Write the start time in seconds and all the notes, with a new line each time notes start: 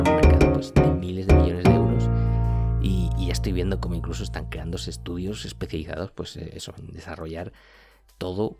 Already playing: D#2
0.05 D#3 D#4 D#5, cowbell, low agogo, claves
0.23 D#2 C#4 D#4 F#4, cowbell, high conga, high timbale, claves
0.41 D#2 C#4 D#4 F#4, cowbell, high conga, high timbale, claves
0.76 D#2 C#4 D#4 F#4, cowbell, high conga, high timbale, claves
1.29 D#2 C#4 D#4 F#4, cowbell, high conga, high timbale, claves
1.65 A#1 A#3 F4 G#4 A#4 C#5 F5, low bongo, low conga, low timbale, claves